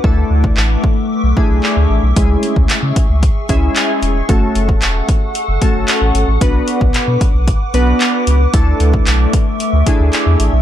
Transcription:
0.04 0.24 D2 loud
0.04 2.14 A3 medium
0.04 0.93 A3 medium
0.04 0.93 D4 medium
0.04 0.93 E4 medium
0.04 0.93 A4 medium
0.04 4.25 E5 medium
0.04 2.14 D6 medium
0.04 kick loud
0.30 0.50 D2 medium
0.44 kick medium
0.57 0.77 A1 loud
0.57 clap loud
0.84 kick loud
1.24 1.33 B1 medium
1.37 2.04 A3 medium
1.37 2.04 D4 medium
1.37 2.04 E4 medium
1.37 2.04 G#4 medium
1.37 kick medium
1.50 1.60 B1 loud
1.63 clap loud
1.77 1.86 D2 medium
1.90 2.00 A1 medium
2.03 2.13 B1 medium
2.16 2.36 C#2 loud
2.16 3.06 G#3 medium
2.16 3.06 C#4 medium
2.16 3.06 E4 medium
2.16 4.27 G#4 medium
2.16 3.06 G#4 medium
2.16 6.37 C#6 medium
2.16 kick loud
2.16 closed hi-hat loud
2.43 closed hi-hat medium
2.56 2.66 C#2 medium
2.56 kick medium
2.69 2.75 C#3 soft
2.69 clap loud
2.69 closed hi-hat medium
2.83 2.93 C#3 medium
2.96 kick loud
2.96 closed hi-hat medium
3.09 3.29 C#2 medium
3.23 kick medium
3.23 closed hi-hat medium
3.49 3.69 C#2 medium
3.49 4.16 G#3 medium
3.49 4.16 C#4 medium
3.49 4.16 E4 medium
3.49 4.16 G#4 medium
3.49 3.74 E5 medium
3.49 kick medium
3.49 closed hi-hat medium
3.76 4.25 G#5 medium
3.76 clap loud
3.76 closed hi-hat medium
4.02 4.22 E1 medium
4.02 closed hi-hat medium
4.29 4.48 F#1 loud
4.29 5.18 A3 medium
4.29 5.18 C#4 medium
4.29 5.18 F#4 medium
4.29 5.18 A4 medium
4.29 6.39 A4 medium
4.29 8.50 F#5 medium
4.29 kick loud
4.29 closed hi-hat loud
4.55 4.75 F#1 loud
4.55 closed hi-hat medium
4.69 kick medium
4.82 5.02 E1 loud
4.82 clap loud
4.82 closed hi-hat medium
5.09 kick loud
5.09 closed hi-hat medium
5.35 closed hi-hat medium
5.48 5.58 F#1 medium
5.61 6.28 A3 medium
5.61 6.28 C#4 medium
5.61 6.29 F#4 medium
5.61 6.29 A4 medium
5.61 kick medium
5.61 closed hi-hat medium
5.75 5.85 F#1 medium
5.88 clap loud
5.88 closed hi-hat medium
6.01 6.11 A1 medium
6.15 6.24 G#1 medium
6.15 closed hi-hat medium
6.28 6.38 A1 medium
6.41 6.61 B1 loud
6.41 7.30 B3 medium
6.41 7.30 D4 medium
6.41 7.30 F#4 medium
6.41 8.51 B4 medium
6.41 7.31 B4 loud
6.41 10.61 D6 medium
6.41 kick loud
6.41 closed hi-hat loud
6.68 closed hi-hat medium
6.81 6.91 B1 medium
6.81 kick medium
6.94 7.00 B2 medium
6.94 clap loud
6.94 closed hi-hat medium
7.08 7.17 B2 medium
7.21 kick loud
7.21 closed hi-hat medium
7.34 7.54 B1 medium
7.48 kick medium
7.48 closed hi-hat medium
7.74 7.93 B1 medium
7.74 8.41 B3 medium
7.74 8.41 D4 medium
7.74 8.41 F#4 medium
7.74 8.41 B4 loud
7.74 closed hi-hat medium
8.01 clap loud
8.01 closed hi-hat medium
8.27 8.47 C#2 medium
8.27 closed hi-hat medium
8.53 8.73 D2 loud
8.53 10.61 A3 medium
8.53 9.43 A3 medium
8.53 9.43 D4 medium
8.53 9.43 E4 medium
8.53 9.43 A4 loud
8.53 10.61 E5 medium
8.53 kick loud
8.53 closed hi-hat medium
8.80 9.00 D2 loud
8.80 closed hi-hat medium
8.94 kick medium
9.07 9.26 B1 loud
9.07 clap loud
9.07 closed hi-hat medium
9.33 kick loud
9.33 closed hi-hat medium
9.60 closed hi-hat medium
9.73 9.83 D2 medium
9.86 10.53 A3 medium
9.86 10.53 D4 medium
9.86 10.53 E4 medium
9.86 10.54 G#4 medium
9.86 kick medium
9.86 closed hi-hat medium
10.00 10.10 D2 loud
10.13 clap loud
10.13 closed hi-hat medium
10.26 10.36 E2 medium
10.40 10.49 A1 medium
10.40 closed hi-hat medium
10.53 10.61 B1 medium

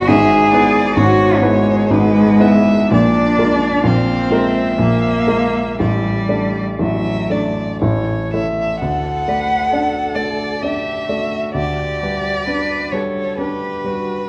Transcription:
0.06 0.51 G#1 medium
0.06 0.51 G#2 medium
0.06 0.95 G#4 loud
0.06 0.50 E5 medium
0.52 0.93 B3 medium
0.52 0.94 E4 medium
0.52 0.94 B4 medium
0.52 0.99 D5 medium
0.96 1.41 G#1 medium
0.96 1.41 G#2 medium
0.96 1.43 F#4 loud
0.96 1.92 C#5 medium
1.42 2.89 G#3 loud
1.42 1.85 B3 medium
1.42 1.85 E4 medium
1.42 1.85 B4 medium
1.91 2.38 G#1 medium
1.91 2.38 G#2 medium
1.91 2.42 B4 medium
2.40 2.87 B3 medium
2.40 2.87 E4 medium
2.40 2.87 B4 medium
2.40 2.91 E5 medium
2.90 3.38 A#1 medium
2.90 3.37 A#2 medium
2.90 3.87 D4 loud
2.90 3.85 D5 medium
3.38 3.81 G#3 medium
3.38 3.81 F4 medium
3.38 3.81 A#4 medium
3.84 4.30 A#1 medium
3.84 4.30 A#2 medium
3.84 4.81 C4 loud
3.84 4.34 F5 medium
4.31 4.76 G#3 medium
4.31 4.76 F4 medium
4.31 4.76 A#4 medium
4.31 5.79 E5 medium
4.78 5.27 A#1 medium
4.78 5.27 A#2 medium
4.78 5.77 A#3 loud
5.27 5.74 G#3 medium
5.27 5.74 F4 medium
5.27 5.74 A#4 medium
5.78 6.29 A1 medium
5.78 6.29 A2 medium
5.78 6.81 G3 loud
5.78 6.69 D5 medium
6.29 6.76 A3 medium
6.29 6.76 D4 soft
6.29 6.76 D5 soft
6.79 7.29 A1 medium
6.79 7.29 A2 medium
6.79 7.81 F#3 medium
6.79 7.32 E5 medium
7.30 7.77 A3 soft
7.30 7.77 D4 soft
7.30 7.81 D5 medium
7.30 7.78 D5 medium
7.82 8.31 A1 medium
7.82 8.31 A2 medium
7.82 8.31 C#5 medium
8.33 8.78 A3 medium
8.33 8.78 E4 soft
8.33 8.78 C#5 medium
8.33 8.79 E5 medium
8.80 11.52 D2 medium
8.80 9.29 A4 medium
8.80 10.17 F#5 medium
9.28 9.68 A3 soft
9.28 9.70 B4 medium
9.28 9.68 D5 soft
9.70 10.13 D4 medium
9.70 10.59 A4 medium
9.70 10.13 D5 medium
10.16 10.58 A3 soft
10.16 10.64 D5 medium
10.16 10.58 D5 medium
10.62 11.05 D4 soft
10.62 11.09 G4 medium
10.62 11.06 D5 soft
10.62 11.54 E5 medium
11.08 11.51 A3 soft
11.08 11.56 F#4 medium
11.08 11.51 D5 soft
11.54 14.28 D2 medium
11.54 12.47 G4 medium
11.54 12.94 D5 medium
12.03 12.43 G3 soft
12.03 12.43 B4 soft
12.45 12.88 D4 soft
12.45 12.95 B4 medium
12.45 12.88 B4 soft
12.92 13.34 G3 soft
12.92 13.39 A4 medium
12.92 13.34 B4 soft
12.92 13.38 C#5 medium
13.37 13.82 D4 soft
13.37 13.88 G4 medium
13.37 14.28 B4 medium
13.37 13.83 B4 soft
13.84 14.28 G3 soft
13.84 14.28 F#4 medium
13.84 14.28 B4 soft

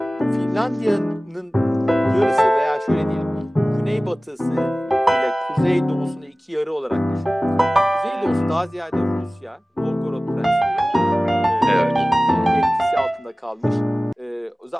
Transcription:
0.00 0.17 E4 medium
0.00 0.17 G4 medium
0.00 0.17 B4 medium
0.00 0.17 E5 medium
0.20 0.84 B2 medium
0.20 0.84 A3 soft
0.20 0.84 D4 medium
0.86 1.09 E3 medium
0.86 1.09 G#3 medium
0.86 1.10 D4 medium
1.54 2.02 A2 medium
1.54 2.02 G3 medium
1.54 2.02 C4 medium
1.88 2.19 E4 medium
1.88 2.20 B4 medium
1.88 2.19 C5 medium
1.88 2.19 E5 medium
2.05 2.20 A2 soft
2.05 2.20 G3 soft
2.05 2.20 C4 medium
2.22 2.38 G4 medium
2.22 2.37 C5 medium
2.22 2.37 E5 medium
2.22 2.38 G5 medium
2.38 2.85 A4 medium
2.38 2.85 C5 medium
2.38 2.85 E5 medium
2.38 2.85 A5 loud
2.88 3.36 F2 medium
2.88 3.36 D#3 medium
2.88 3.37 G#3 medium
3.55 4.03 A#2 medium
3.55 4.04 D3 soft
3.55 4.04 G#3 medium
4.39 4.62 C3 soft
4.39 4.62 E3 medium
4.39 4.62 B3 medium
4.57 4.88 E4 soft
4.57 4.88 B4 medium
4.57 4.88 C5 soft
4.57 4.88 E5 medium
4.91 5.07 G4 medium
4.91 5.07 C5 medium
4.91 5.06 E5 medium
4.91 5.06 G5 medium
5.07 5.54 B4 medium
5.07 5.54 E5 medium
5.07 5.54 G5 medium
5.07 5.54 B5 loud
5.57 6.05 D3 medium
5.57 6.05 F#3 medium
5.57 6.06 C4 medium
6.91 7.13 G2 medium
6.91 7.14 E3 medium
6.91 7.14 B3 medium
7.25 7.57 G4 soft
7.25 7.57 D5 soft
7.25 7.57 E5 soft
7.25 7.56 G5 medium
7.42 7.57 G2 medium
7.42 7.57 E3 medium
7.42 7.57 B3 medium
7.59 7.75 B4 medium
7.59 7.75 E5 medium
7.59 7.74 G5 medium
7.59 7.75 B5 medium
7.76 8.22 D5 medium
7.76 8.22 G5 medium
7.76 8.23 B5 medium
7.76 8.22 D6 loud
8.25 8.48 G2 medium
8.25 8.48 E3 medium
8.25 8.48 B3 medium
8.92 9.15 G2 medium
8.92 9.15 F3 medium
8.92 9.16 B3 medium
9.77 10.26 C3 soft
9.77 10.26 E3 soft
9.77 10.27 A3 medium
10.27 10.42 C3 soft
10.27 10.43 E3 soft
10.27 10.43 A3 medium
10.44 10.61 F5 loud
10.62 10.78 G5 medium
10.78 10.94 G#5 medium
10.94 11.42 G2 medium
10.94 11.42 F3 medium
10.94 11.43 A#3 medium
10.94 11.11 A#5 loud
11.12 11.28 D5 medium
11.28 11.45 F5 medium
11.44 11.61 A5 medium
11.61 12.25 C3 medium
11.61 12.26 E3 medium
11.61 12.26 A#3 medium
11.61 11.78 A#5 loud
11.78 11.95 D5 medium
11.95 12.12 G5 medium
12.12 12.29 A#5 loud
12.28 12.51 F2 medium
12.28 12.51 E3 medium
12.28 12.52 A3 medium
12.28 12.45 A5 medium
12.46 12.62 G5 loud
12.63 12.79 A5 loud
12.80 12.96 F5 medium
12.97 13.07 E5 medium
13.63 14.13 A#2 medium
13.63 14.13 G#3 medium
13.63 14.13 D4 medium

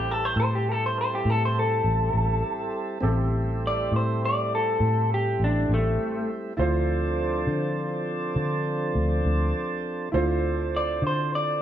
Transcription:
0.00 0.32 A1 medium
0.00 2.98 G3 medium
0.00 2.98 C4 soft
0.00 2.98 C4 medium
0.00 2.99 E4 medium
0.00 0.11 G4 medium
0.00 2.99 G4 soft
0.00 2.98 A4 medium
0.00 3.00 B4 medium
0.11 0.25 A4 medium
0.25 0.38 C5 medium
0.36 1.21 A2 medium
0.36 0.53 C5 medium
0.55 0.68 G4 medium
0.72 0.83 A4 medium
0.86 0.98 C5 medium
1.01 1.13 C5 medium
1.15 1.30 G4 medium
1.25 1.81 A2 medium
1.30 1.42 A4 medium
1.45 1.57 C5 medium
1.59 3.31 A4 medium
1.84 2.12 A1 medium
2.14 2.41 A1 medium
3.00 3.88 A1 medium
3.00 6.53 G3 medium
3.00 6.53 A3 medium
3.00 6.53 C4 soft
3.00 6.53 C4 medium
3.00 6.53 E4 medium
3.00 6.54 G4 soft
3.00 6.54 A4 medium
3.67 3.94 D5 medium
3.92 4.77 A2 medium
3.96 4.23 C5 medium
4.25 4.52 D5 medium
4.55 5.10 A4 medium
4.80 5.36 A2 medium
5.14 5.41 G4 medium
5.40 5.67 A1 medium
5.44 5.71 D4 medium
5.69 5.96 A1 medium
5.74 6.29 A3 medium
6.57 7.43 D2 medium
6.57 10.09 F3 medium
6.57 10.09 C4 medium
6.57 10.09 D4 medium
6.57 10.08 E4 soft
6.57 10.09 F4 soft
6.57 10.09 A4 medium
6.57 10.09 C5 medium
7.47 8.32 D3 medium
8.36 8.91 D3 medium
8.95 9.22 D2 medium
9.25 9.52 D2 medium
10.12 10.98 D2 medium
10.12 11.61 C4 medium
10.12 11.61 D4 medium
10.12 11.61 E4 soft
10.12 11.61 F4 soft
10.12 11.61 A4 medium
10.12 11.61 C5 medium
10.77 11.03 D5 medium
11.02 11.61 D3 medium
11.07 11.33 C5 medium
11.35 11.61 D5 medium

